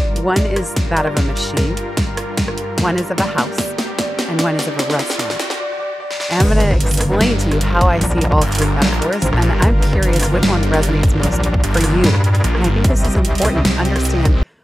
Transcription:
Already playing: supersaw synth G2 G3 F4 A#4, grand piano D5, riser
0.16 closed hi-hat
0.36 grand piano D5, kick, snare, closed hi-hat
0.56 cross-stick, closed hi-hat
0.76 kick, snare, closed hi-hat
0.97 grand piano D5, closed hi-hat
1.07 cross-stick
1.17 kick, snare, closed hi-hat
1.37 closed hi-hat
1.57 grand piano A#4, kick, snare, closed hi-hat
1.77 closed hi-hat
1.97 kick, snare, closed hi-hat
2.17 cross-stick, closed hi-hat
2.37 kick, snare, closed hi-hat
2.48 cross-stick
2.58 closed hi-hat
2.78 kick, snare, closed hi-hat
2.88 cross-stick
2.98 closed hi-hat
3.18 supersaw synth G4, grand piano D5, kick, snare, closed hi-hat
3.38 snare, closed hi-hat
3.58 grand piano D5, kick, snare, closed hi-hat
3.78 snare, closed hi-hat
3.99 grand piano D5, kick, snare, closed hi-hat
4.19 snare, closed hi-hat
4.39 grand piano D5, kick, snare, closed hi-hat
4.59 snare, closed hi-hat
4.79 grand piano D5, kick, snare, closed hi-hat
4.90 snare
4.99 snare, closed hi-hat
5.10 snare
5.19 grand piano D5, kick, snare, closed hi-hat
5.30 snare
5.40 snare, closed hi-hat
5.50 snare
5.60 grand piano D5
5.80 grand piano D5
6.00 grand piano D5
6.11 snare
6.20 grand piano D5, snare
6.31 snare
6.40 wobble bass G1, supersaw synth G3 D4 F4 A#4, kick, closed hi-hat, crash, impact
6.60 closed hi-hat
6.71 kick
6.80 closed hi-hat
6.91 closed hi-hat
6.94 closed hi-hat
6.97 cross-stick, closed hi-hat, open hi-hat
7.21 detuned saw bass G1, snare, closed hi-hat
7.41 closed hi-hat
7.51 detuned saw bass G1, cross-stick, closed hi-hat
7.61 closed hi-hat
7.72 detuned saw bass G1
7.81 kick, closed hi-hat
7.92 detuned saw bass G1
8.01 wobble bass A#1, closed hi-hat
8.21 closed hi-hat
8.32 kick
8.41 detuned saw bass G1, closed hi-hat
8.52 closed hi-hat
8.55 closed hi-hat
8.58 cross-stick, closed hi-hat, open hi-hat
8.82 detuned saw bass A#1, snare, closed hi-hat
8.92 cross-stick
9.02 closed hi-hat
9.13 closed hi-hat
9.22 wobble bass G#1, closed hi-hat
9.33 detuned saw bass A#1, cross-stick
9.42 closed hi-hat
9.53 detuned saw bass G1
9.62 wobble bass G1, kick, closed hi-hat
9.82 closed hi-hat
9.93 kick
10.03 closed hi-hat
10.13 closed hi-hat
10.16 closed hi-hat
10.20 cross-stick, closed hi-hat, open hi-hat
10.43 detuned saw bass G1, snare, closed hi-hat
10.63 closed hi-hat
10.74 detuned saw bass G1, cross-stick, closed hi-hat
10.83 closed hi-hat
10.94 detuned saw bass G1
11.03 kick, closed hi-hat
11.14 detuned saw bass G1
11.23 wobble bass A#1, closed hi-hat
11.44 closed hi-hat
11.54 kick
11.64 detuned saw bass G1, closed hi-hat
11.74 closed hi-hat
11.77 closed hi-hat
11.81 cross-stick, closed hi-hat, open hi-hat
12.04 wobble bass G2, snare, closed hi-hat
12.15 cross-stick
12.24 closed hi-hat
12.35 closed hi-hat
12.44 detuned saw bass A#1, closed hi-hat
12.55 cross-stick
12.64 detuned saw bass G1, closed hi-hat
12.84 wobble bass C2, supersaw synth C3 C4 G4 D#5, kick, closed hi-hat
13.05 closed hi-hat
13.15 kick
13.25 closed hi-hat
13.35 closed hi-hat
13.38 closed hi-hat
13.42 cross-stick, closed hi-hat, open hi-hat
13.65 detuned saw bass C2, snare, closed hi-hat
13.85 closed hi-hat
13.96 detuned saw bass C2, cross-stick, closed hi-hat
14.05 closed hi-hat
14.16 detuned saw bass C2
14.25 kick, closed hi-hat
14.36 detuned saw bass C2

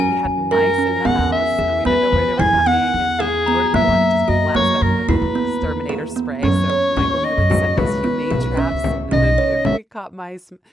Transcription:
Already playing: kalimba C#4, soprano saxophone A#4
0.00 glockenspiel G#5
0.25 upright bass F#2
0.51 kalimba A#4, soprano saxophone A#4, frame drum
0.78 kalimba C#4, frame drum
1.05 upright bass E2, kalimba B3, soprano saxophone F#5, frame drum
1.19 upright bass E2
1.32 soprano saxophone E5
1.59 upright bass E2, kalimba G#4
1.85 upright bass E2, kalimba B3, soprano saxophone B4, frame drum
2.12 upright bass E2
2.39 upright bass E2, kalimba E4, soprano saxophone G#5, frame drum
2.53 upright bass E2
2.66 kalimba B3, soprano saxophone F#5
2.94 upright bass E2
3.20 kalimba G#4, soprano saxophone G#4, frame drum
3.46 kalimba B3, glockenspiel A#5
3.74 upright bass F#2, kalimba A#3, soprano saxophone E5, frame drum
3.88 upright bass F#2
4.28 upright bass F#2, kalimba F#4, soprano saxophone D#5
4.55 upright bass F#2, kalimba A#3, soprano saxophone C#5, frame drum
4.81 upright bass F#2, soprano saxophone A#4
5.08 upright bass E2, kalimba E4, soprano saxophone B4, frame drum
5.22 upright bass E2
5.35 kalimba B3, frame drum
5.62 upright bass E2, frame drum
5.89 kalimba G#4, frame drum
6.16 kalimba B3
6.43 upright bass F#2, kalimba C#4, soprano saxophone C#5, frame drum
6.70 kalimba C#5
6.97 upright bass D#2, kalimba C#4, glockenspiel C#6, frame drum
7.25 soprano saxophone D#5
7.37 upright bass F#2
7.50 kalimba F#4, frame drum
7.77 upright bass C#2, soprano saxophone B4, frame drum
8.04 kalimba B3
8.31 upright bass B1, kalimba G#4, frame drum
8.57 kalimba C#4, soprano saxophone E5
8.71 upright bass C#2
8.84 frame drum
9.11 upright bass B1, kalimba C#4, soprano saxophone D#5, frame drum
9.38 kalimba C#5
9.65 upright bass G#1, kalimba C#4, soprano saxophone E5, frame drum

